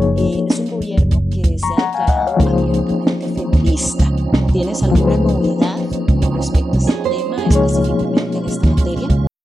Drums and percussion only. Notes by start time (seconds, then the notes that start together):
0.02 closed hi-hat
0.18 closed hi-hat
0.32 closed hi-hat
0.50 snare
0.66 snare, closed hi-hat
0.82 closed hi-hat
0.97 kick, closed hi-hat
1.11 kick, closed hi-hat
1.32 closed hi-hat
1.44 kick, closed hi-hat
1.62 closed hi-hat
1.78 snare
1.93 closed hi-hat
2.07 kick, closed hi-hat
2.27 closed hi-hat
2.40 kick, closed hi-hat
2.58 closed hi-hat
2.74 closed hi-hat
2.89 closed hi-hat
3.07 snare
3.22 snare, closed hi-hat
3.37 closed hi-hat
3.53 kick, snare, closed hi-hat
3.66 kick, closed hi-hat
3.87 closed hi-hat
3.99 kick, closed hi-hat
4.17 closed hi-hat
4.34 snare
4.48 kick, closed hi-hat
4.63 closed hi-hat
4.83 closed hi-hat
4.95 kick, closed hi-hat
5.14 closed hi-hat
5.29 closed hi-hat
5.44 closed hi-hat
5.62 snare
5.77 snare, closed hi-hat
5.93 closed hi-hat
6.08 kick, closed hi-hat
6.22 kick, closed hi-hat
6.42 closed hi-hat
6.54 kick, closed hi-hat
6.73 closed hi-hat
6.89 snare
7.04 closed hi-hat
7.18 closed hi-hat
7.38 closed hi-hat
7.50 kick, closed hi-hat
7.69 closed hi-hat
7.84 closed hi-hat
7.99 closed hi-hat
8.17 snare
8.32 closed hi-hat
8.48 closed hi-hat
8.63 kick, snare, closed hi-hat
8.77 kick, closed hi-hat
8.97 closed hi-hat
9.10 kick, closed hi-hat